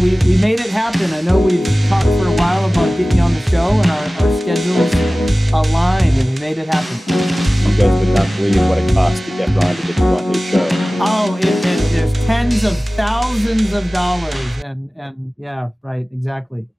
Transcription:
0.00 0.19 G#1 medium
0.21 0.40 G#1 medium
0.21 kick loud
0.21 ride medium
0.42 ride soft
0.57 ride medium
0.93 snare loud
0.93 open hi-hat medium
1.28 1.98 G#3 medium
1.28 1.99 B3 medium
1.28 1.99 D#4 medium
1.28 kick medium
1.28 ride medium
1.33 2.00 G#4 medium
1.50 ride soft
1.65 2.36 G#1 loud
1.65 ride medium
2.01 2.18 G#3 loud
2.01 2.19 B3 medium
2.01 2.19 D#4 medium
2.01 kick medium
2.01 ride medium
2.06 2.20 G#4 loud
2.24 2.32 D#4 medium
2.24 2.33 G#4 medium
2.38 2.71 G#2 medium
2.38 snare medium
2.38 ride medium
2.70 4.13 G#3 medium
2.70 4.15 B3 medium
2.70 ride medium
2.75 3.07 D#2 loud
2.75 4.17 D#4 medium
2.75 4.18 G#4 medium
2.75 snare soft
3.10 3.29 G#1 loud
3.10 kick loud
3.10 ride medium
3.47 kick loud
3.47 ride medium
3.68 3.82 G#1 loud
3.83 snare loud
3.83 ride medium
4.06 snare soft
4.18 4.71 G#3 medium
4.18 4.71 B3 medium
4.18 4.72 D#4 medium
4.18 kick medium
4.18 ride medium
4.22 4.73 G#4 loud
4.41 ride soft
4.56 ride medium
4.75 5.07 G#3 loud
4.75 5.08 B3 medium
4.75 5.08 D#4 medium
4.75 snare soft
4.79 5.09 B4 medium
4.92 5.24 D#2 medium
4.92 snare loud
4.92 ride medium
5.11 5.20 G#3 medium
5.11 5.21 B3 medium
5.11 5.22 D#4 medium
5.15 5.22 B4 medium
5.28 5.97 G#1 medium
5.28 ride medium
5.49 ride soft
5.64 ride medium
6.00 6.18 G#1 loud
6.00 kick loud
6.00 ride medium
6.21 ride soft
6.36 ride medium
6.72 snare medium
6.72 open hi-hat medium
7.07 7.76 F#3 medium
7.07 7.77 A#3 medium
7.07 7.78 C#4 medium
7.07 snare medium
7.07 open hi-hat medium
7.11 7.78 F#4 medium
7.19 snare medium
7.19 open hi-hat medium
7.29 snare medium
7.29 open hi-hat medium
7.37 snare medium
7.37 open hi-hat medium
7.45 8.14 G#1 medium
7.45 ride medium
7.80 7.96 F#3 loud
7.80 7.97 A#3 medium
7.80 7.97 C#4 medium
7.80 7.98 F#4 loud
7.80 kick loud
7.80 ride medium
8.01 8.10 F#3 medium
8.01 8.10 A#3 medium
8.01 8.11 C#4 medium
8.05 8.12 F#4 medium
8.16 8.50 G#2 medium
8.16 snare loud
8.16 ride medium
8.49 9.92 F#3 medium
8.49 9.93 A#3 medium
8.49 ride medium
8.54 8.86 D#2 loud
8.54 9.95 C#4 medium
8.54 9.96 F#4 loud
8.54 snare soft
8.89 9.07 G#1 medium
8.89 kick loud
8.89 ride medium
9.47 9.60 G#1 loud
9.61 snare loud
9.61 ride medium
9.83 snare soft
9.96 10.49 F#3 medium
9.96 10.50 A#3 medium
9.96 10.50 C#4 medium
9.96 kick medium
9.96 ride medium
10.00 10.51 F#4 loud
10.18 ride soft
10.34 ride medium
10.53 10.85 F#3 medium
10.53 10.86 A#3 medium
10.53 10.86 C#4 medium
10.53 snare soft
10.58 10.87 A#4 loud
10.70 snare loud
10.70 ride medium
10.90 11.38 F#3 medium
10.90 11.39 A#3 medium
10.90 11.39 C#4 medium
10.94 11.40 F#4 medium
11.06 ride medium
11.27 ride soft
11.42 12.14 G#3 medium
11.42 11.74 B3 medium
11.42 11.77 D#4 medium
11.42 11.79 G#4 medium
11.42 snare loud
11.42 open hi-hat medium
11.63 snare loud
11.63 open hi-hat medium
11.75 14.62 G#1 medium
11.75 14.62 B3 medium
11.75 14.62 D#4 medium
11.75 ride medium
11.81 14.62 G#4 medium
11.81 14.62 B4 medium
11.99 ride soft
12.15 ride medium
12.51 open hi-hat medium
12.86 ride medium
13.07 ride soft
13.22 ride medium
13.59 ride medium
13.95 ride medium
14.32 snare soft
14.32 ride medium

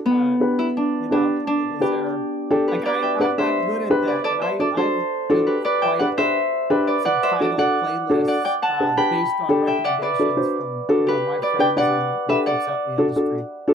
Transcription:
0.00 0.40 E4 loud
0.00 0.85 A4 loud
0.06 3.16 B3 medium
0.40 0.65 D4 medium
0.40 0.65 G4 medium
0.40 0.66 B4 medium
0.59 0.65 E4 loud
0.77 1.12 D4 medium
1.11 1.35 D4 medium
1.11 1.47 D4 medium
1.11 1.36 G4 medium
1.11 1.36 B4 medium
1.47 4.27 D4 loud
1.80 2.05 D4 medium
1.80 2.05 G4 medium
1.80 2.68 G4 medium
1.80 2.06 B4 medium
2.51 2.75 D4 medium
2.51 2.75 G4 medium
2.51 2.75 A4 loud
2.68 3.27 G4 soft
2.68 2.86 B4 medium
2.86 3.45 B4 medium
2.86 3.20 D5 medium
3.03 3.10 E5 medium
3.03 3.09 G5 medium
3.20 3.26 D4 medium
3.20 3.27 G4 medium
3.20 3.27 B4 medium
3.20 3.27 D5 medium
3.20 3.27 F#5 medium
3.38 3.56 D4 medium
3.38 3.56 G4 medium
3.38 3.57 B4 medium
3.38 4.14 C5 medium
3.38 4.41 E5 medium
3.90 4.15 D4 medium
3.90 4.15 G4 medium
3.90 4.15 B4 loud
4.07 4.48 B4 medium
4.07 4.24 D5 medium
4.24 4.31 A4 medium
4.24 4.30 D5 loud
4.42 4.48 C5 medium
4.42 4.48 E5 medium
4.59 4.66 D4 medium
4.59 4.66 F#4 medium
4.59 4.66 A4 medium
4.59 4.67 A4 medium
4.59 4.66 D5 medium
4.77 4.96 D4 medium
4.77 4.96 F#4 medium
4.77 6.97 A4 medium
4.77 4.96 A4 medium
4.77 5.53 C5 medium
5.30 5.54 D4 loud
5.30 5.55 F#4 medium
5.30 5.55 A4 loud
5.47 6.05 G4 medium
5.47 5.65 B4 medium
5.65 6.23 B4 medium
5.65 5.99 D5 loud
5.82 5.88 E5 medium
5.82 5.88 G5 medium
5.99 6.06 D4 medium
5.99 6.06 G4 medium
5.99 6.07 B4 medium
5.99 6.06 D5 medium
5.99 6.05 F#5 medium
6.17 6.36 D4 medium
6.17 6.36 G4 medium
6.17 6.36 B4 medium
6.17 6.94 C5 medium
6.17 7.23 E5 loud
6.70 6.94 D4 loud
6.70 6.95 G4 medium
6.70 6.95 B4 loud
6.87 7.29 B4 medium
6.87 7.05 D5 medium
7.05 7.41 D5 medium
7.05 7.58 F#5 medium
7.23 7.29 C5 medium
7.23 7.29 E5 medium
7.40 7.46 D4 medium
7.40 7.46 F#4 medium
7.40 7.46 A4 medium
7.40 7.48 A4 medium
7.40 7.47 D5 medium
7.58 7.76 D4 medium
7.58 7.76 F#4 medium
7.58 7.76 A4 medium
7.58 8.27 D5 medium
7.58 8.28 F#5 loud
8.10 8.34 D4 medium
8.10 8.35 F#4 medium
8.10 8.35 A4 loud
8.28 8.45 D5 medium
8.28 8.51 F#5 medium
8.45 8.51 D5 medium
8.45 8.51 G5 loud
8.62 9.03 F#5 medium
8.62 10.08 A5 medium
8.80 8.86 D4 medium
8.80 8.86 G4 medium
8.80 8.86 B4 medium
8.97 9.15 D4 medium
8.97 9.15 G4 medium
8.97 9.16 B4 medium
8.97 9.67 G5 medium
8.97 10.33 B5 loud
9.49 9.74 D4 medium
9.49 9.74 G4 medium
9.49 9.74 A4 loud
9.67 11.39 E5 medium
9.67 9.91 G5 medium
9.84 9.91 D5 medium
9.84 9.91 F#5 loud
10.02 11.08 B4 medium
10.02 11.43 D5 medium
10.19 10.25 D4 medium
10.19 10.25 F#4 medium
10.19 10.26 A4 medium
10.37 10.55 D4 medium
10.37 10.55 F#4 medium
10.37 10.55 C5 medium
10.89 11.13 D4 medium
10.89 11.13 F#4 medium
10.89 11.14 A4 loud
11.07 11.84 G4 medium
11.07 11.42 B4 medium
11.42 12.29 B4 medium
11.42 11.59 D5 medium
11.59 11.65 D4 medium
11.59 11.65 G4 medium
11.59 11.65 B4 medium
11.59 11.66 D5 medium
11.59 11.66 G5 loud
11.76 11.95 D4 medium
11.76 11.95 G4 medium
11.76 12.46 D5 medium
11.76 11.95 D5 medium
11.76 12.46 F#5 loud
12.28 12.53 D4 medium
12.28 12.53 G4 medium
12.28 12.53 A4 medium
12.28 12.35 B4 medium
12.28 12.35 E5 loud
12.46 13.73 D5 medium
12.46 13.73 F#5 medium
12.98 13.04 D4 medium
12.98 13.04 F#4 medium
12.98 13.05 A4 medium
13.16 13.34 D4 medium
13.16 13.34 F#4 medium
13.16 13.35 A4 medium
13.68 13.73 D4 medium
13.68 13.73 F#4 medium
13.68 13.73 A4 loud

